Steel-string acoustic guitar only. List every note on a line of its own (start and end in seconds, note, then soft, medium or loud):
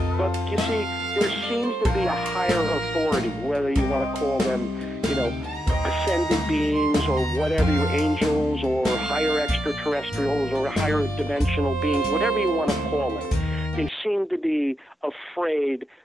0.00 1.22 F3 medium
0.00 0.57 C4 medium
0.00 1.83 F4 medium
0.00 0.99 A4 medium
0.59 1.83 C4 medium
1.00 1.83 A4 medium
1.23 1.62 G3 medium
1.63 1.86 A3 medium
1.87 2.49 F3 medium
1.87 3.75 D4 medium
1.87 2.90 F4 medium
2.51 3.77 F3 medium
2.91 3.74 F4 medium
3.14 3.54 A2 medium
3.55 3.77 A#2 medium
3.78 5.02 C3 medium
4.41 5.65 G3 medium
4.81 5.65 D#4 medium
5.03 5.44 C3 medium
5.44 5.67 D3 medium
5.68 6.95 D#3 medium
6.32 7.56 G3 medium
6.95 7.34 D3 medium
7.35 7.58 D#3 medium
7.59 10.13 F3 medium
8.22 9.47 C4 medium
8.64 9.26 A4 medium
8.86 9.50 C3 medium
9.28 9.47 A4 medium
9.49 11.38 A#2 medium
9.91 10.54 D4 soft
10.14 10.76 F3 medium
10.14 10.77 F4 medium
10.55 11.39 D4 medium
10.78 11.40 F3 medium
10.78 11.38 F4 medium
11.19 11.39 A#4 medium
11.41 13.32 F3 medium
11.82 11.93 D4 medium
11.93 12.45 F4 soft
12.05 12.67 C4 medium
12.05 12.68 A4 medium
12.47 13.30 F4 medium
12.69 13.29 C4 medium
12.69 13.09 A4 medium
13.10 13.21 G4 medium
13.21 13.32 A4 medium
13.33 13.89 D#3 medium
13.73 13.89 A#3 soft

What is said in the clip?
but you see, there seems to be a higher authority, whether you want to call them, you know, ascended beings or whatever you angels or higher extraterrestrials or higher dimensional beings, whatever you want to call them. They seem to be afraid